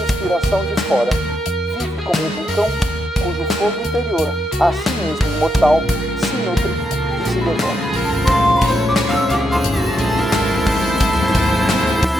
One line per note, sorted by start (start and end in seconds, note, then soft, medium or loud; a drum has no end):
0.00 0.27 D#2 medium
0.00 1.11 A#4 medium
0.09 kick loud
0.09 closed hi-hat medium
0.43 0.83 D#2 medium
0.43 kick medium
0.43 closed hi-hat medium
0.77 snare loud
0.77 closed hi-hat medium
1.11 1.37 D#2 medium
1.11 1.82 A#4 medium
1.11 kick medium
1.11 closed hi-hat medium
1.46 1.72 F2 medium
1.46 closed hi-hat medium
1.80 2.06 D#2 medium
1.80 1.85 F#4 medium
1.80 closed hi-hat medium
1.99 2.50 G#4 medium
2.14 2.28 D#3 medium
2.14 snare loud
2.14 closed hi-hat medium
2.48 2.62 F#2 medium
2.48 4.59 A#4 medium
2.48 open hi-hat medium
2.67 2.79 C#2 medium
2.82 3.08 D#2 loud
2.82 kick loud
2.82 closed hi-hat medium
3.16 3.56 D#2 medium
3.16 kick medium
3.16 closed hi-hat medium
3.50 snare medium
3.50 closed hi-hat medium
3.84 4.11 D#2 medium
3.84 closed hi-hat medium
4.18 4.44 F2 medium
4.18 closed hi-hat medium
4.52 4.78 C#2 medium
4.52 4.70 F#4 medium
4.52 closed hi-hat medium
4.72 5.23 G#4 medium
4.86 5.13 D#2 medium
4.86 snare loud
4.86 closed hi-hat medium
5.21 5.47 G#1 medium
5.21 6.57 A#4 medium
5.21 kick medium
5.21 open hi-hat medium
5.55 5.81 A#1 medium
5.55 6.54 A#2 medium
5.55 10.62 C#3 medium
5.55 6.68 G#3 medium
5.55 8.25 A#3 medium
5.55 6.68 C#4 medium
5.55 6.69 F4 medium
5.55 12.04 G#4 medium
5.55 6.69 A#4 medium
5.55 kick loud
5.55 closed hi-hat medium
5.89 6.29 A#1 medium
5.89 kick medium
5.89 closed hi-hat medium
6.23 snare medium
6.23 closed hi-hat medium
6.57 6.83 D#2 medium
6.57 7.28 A#4 loud
6.57 kick medium
6.57 closed hi-hat medium
6.91 7.17 C#2 medium
6.91 closed hi-hat medium
7.25 7.51 A#1 medium
7.25 8.11 G#3 medium
7.25 8.11 C#4 medium
7.25 8.12 F4 medium
7.25 7.46 F#4 medium
7.25 8.12 G#4 medium
7.25 closed hi-hat medium
7.46 7.96 G#4 medium
7.59 7.74 A#2 medium
7.59 snare loud
7.59 closed hi-hat medium
7.93 8.08 A#1 medium
7.93 8.30 A#4 medium
7.93 open hi-hat medium
8.12 8.24 G#1 medium
8.27 8.53 A#1 loud
8.27 9.26 A#2 medium
8.27 9.41 G#3 medium
8.27 9.41 C#4 medium
8.27 10.64 C#4 medium
8.27 9.41 F4 medium
8.27 9.42 A#4 medium
8.27 8.64 F5 loud
8.27 kick loud
8.27 closed hi-hat medium
8.61 9.01 A#1 loud
8.61 8.96 C#5 medium
8.61 kick medium
8.61 closed hi-hat medium
8.96 9.32 C#5 loud
8.96 snare loud
8.96 closed hi-hat medium
9.30 9.56 C#2 medium
9.30 9.80 G#4 loud
9.30 closed hi-hat medium
9.64 9.89 G#1 medium
9.64 closed hi-hat loud
9.80 9.95 F#4 loud
9.98 10.24 A#1 loud
9.98 10.65 G#3 medium
9.98 10.67 C#4 medium
9.98 10.67 F4 medium
9.98 10.18 G#4 medium
9.98 10.06 A4 medium
9.98 closed hi-hat medium
10.06 10.67 A#4 medium
10.18 10.67 A#4 medium
10.32 10.58 G#1 medium
10.32 snare loud
10.32 closed hi-hat medium
10.67 11.18 G#1 medium
10.67 11.65 G#2 medium
10.67 12.04 C3 medium
10.67 11.80 G#3 medium
10.67 12.04 A#3 medium
10.67 11.80 C4 medium
10.67 11.80 D#4 medium
10.67 11.81 A#4 medium
10.67 12.04 C5 loud
10.67 kick loud
10.67 open hi-hat medium
11.00 kick loud
11.00 closed hi-hat medium
11.35 11.74 G#1 loud
11.35 kick medium
11.35 closed hi-hat medium
11.69 snare loud
11.69 closed hi-hat medium